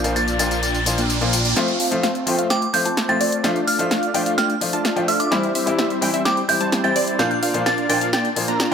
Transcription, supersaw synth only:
Already playing: A#3 D4 F4 D5 F5
0.16 A#3 D4 F4 D5 F5
0.39 A#3 D4 F4 D5 G5
0.51 A#3 D4 F4 D5 F5
0.63 A#3 D4 F4 D5 G5
0.98 A#3 D4 F4 D5 G5
1.22 A#3 D4 F4 D5 A#5
1.33 A#3 D4 F4 D5 G5
1.45 A#3 D4 F4 D5 G5
1.57 A3 C4 F4 C5 F5
1.80 A3 C4 F4 C5 F5
2.03 A3 C4 F4 C5 F5
2.27 A3 C4 F4 C5 G5
2.39 A3 C4 F4 C5 F5
2.50 A3 C4 F4 C5 G5
2.86 A3 C4 F4 C5 A5
3.09 A3 C4 F4 C5 G5
3.21 A3 C4 F4 C5 D5
3.44 A3 D4 F4 D5 F5
3.68 A3 D4 F4 D5 F5
3.91 A3 D4 F4 D5 F5
4.14 A3 D4 F4 D5 G5
4.26 A3 D4 F4 D5 F5
4.38 A3 D4 F4 D5
4.73 A3 D4 F4 D5 A5
4.97 A3 D4 F4 D5 G5
5.08 A3 D4 F4 D5 E5
5.32 G3 C4 E4 C5 E5
5.55 G3 C4 E4 C5 E5
5.79 G3 C4 E4 C5 E5
6.02 G3 C4 E4 C5 G5
6.14 G3 C4 E4 C5 E5
6.25 G3 C4 E4 C5 G5
6.61 G3 C4 E4 C5 A5
6.84 G3 C4 E4 C5 G5
6.96 G3 C4 E4 C5 D5
7.19 A#3 D4 F4 D5 F5
7.43 A#3 D4 F4 D5 F5
7.66 A#3 D4 F4 D5 F5
7.89 A#3 D4 F4 D5 G5
8.01 A#3 D4 F4 D5 F5
8.13 A#3 D4 F4 D5 G5
8.48 A#3 D4 F4 D5 A#5

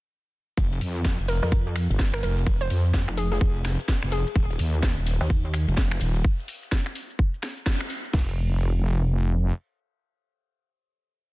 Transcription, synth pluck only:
1.28 A#4
1.43 A#4
2.14 A#4
2.23 A#4
2.61 C5
3.17 G#4
3.32 G#4
4.12 G#4

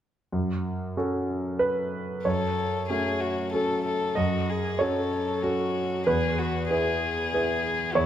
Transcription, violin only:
2.24 A4
2.90 G#4
3.20 F#4
3.52 A4
3.85 A4
4.17 F#4
4.50 G#4
4.81 A4
5.43 F#4
6.07 G#4
6.39 F#4
6.70 G#4
7.94 E4

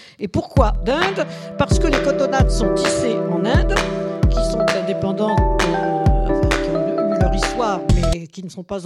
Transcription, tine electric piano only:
1.71 E4 F#4 G4 D5
2.63 E4 F#4 G4 D5
5.38 E4 F#4 G4 D5
6.29 D4 E4 G4 D5

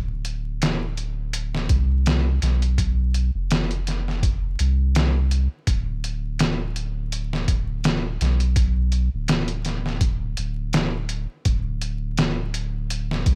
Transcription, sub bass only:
Already playing: D1
1.70 C2
2.42 B1
3.34 F1
4.60 C2
5.68 D1
7.48 D1
8.21 B1
9.13 D1
10.38 D1
11.46 D1
13.26 C2

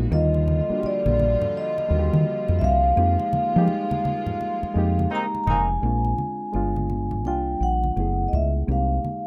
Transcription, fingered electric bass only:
0.11 D#2
0.70 muted fingered electric bass stroke
0.83 muted fingered electric bass stroke
1.06 A#1
1.90 D#2
2.13 D#3
2.49 F2
2.62 C2
2.97 F2
3.33 muted fingered electric bass stroke
3.56 F3
4.63 muted fingered electric bass stroke
4.75 F2
5.47 F1
5.83 A#1
6.54 G1
7.25 C2
7.60 A#1
7.96 F#1
8.33 C#2
8.68 C2

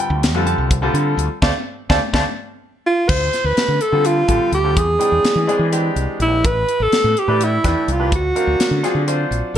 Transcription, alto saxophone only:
2.87 F4
3.09 C5
3.46 B4
3.82 A4
4.06 F4
4.55 G4
4.78 G#4
6.22 E4
6.46 B4
6.83 A4
7.19 G4
7.44 E4
7.68 E4
7.92 F4
8.15 F#4

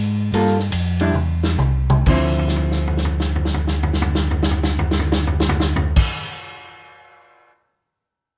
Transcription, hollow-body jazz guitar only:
0.34 G3 A#3 F4 A4
1.01 G3 D4 E4
2.08 D3 F3 C4 E4

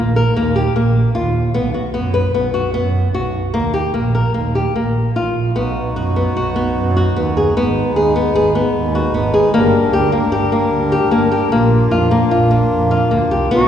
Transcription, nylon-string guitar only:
Already playing: A#3
0.16 A#4
0.36 A#3
0.56 G4
0.76 A#3
1.15 F4
1.54 B3
1.74 F#4
1.94 B3
2.14 B4
2.34 B3
2.54 F#4
2.74 B3
3.14 F#4
3.54 A#3
3.74 G4
3.94 A#3
4.15 A#4
4.34 A#3
4.55 G4
4.76 A#3
5.16 F4
5.56 B3
5.96 F#4
6.16 B3
6.37 F#4
6.56 B3
6.96 F#4
7.16 B3
7.37 G#4
7.57 B3
7.96 G#4
8.16 B3
8.35 G#4
8.55 B3
8.95 F#4
9.14 B3
9.34 G#4
9.54 A#3
9.93 G4
10.12 A#3
10.32 G4
10.52 A#3
10.92 G4
11.11 A#3
11.32 G4
11.52 A#3
11.91 F4
12.11 A#3
12.31 F4
12.51 A#3
12.91 F4
13.11 A#3
13.31 G4
13.51 B3

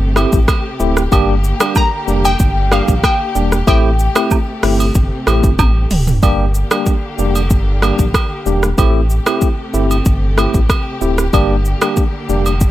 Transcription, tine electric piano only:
0.16 A3 C4 E4 G4
0.80 A3 C4 E4 G4
1.12 G3 A#3 D4 G4
1.60 G3 A#3 D4 G4
2.07 G3 A#3 D4 G4
2.71 G3 A#3 D4 G4
3.35 G3 A#3 D4 G4
3.67 A3 C4 E4 G4
4.15 A3 C4 E4 G4
4.63 A3 C4 E4 G4
5.27 A3 C4 E4 G4
6.23 G3 A#3 D4 G4
6.71 G3 A#3 D4 G4
7.18 G3 A#3 D4 G4
7.82 G3 A#3 D4 G4
8.46 G3 A#3 D4 G4
8.78 A3 C4 E4 G4
9.26 A3 C4 E4 G4
9.74 A3 C4 E4 G4
10.37 A3 C4 E4 G4
11.01 A3 C4 E4 G4
11.33 G3 A#3 D4 G4
11.82 G3 A#3 D4 G4
12.29 G3 A#3 D4 G4

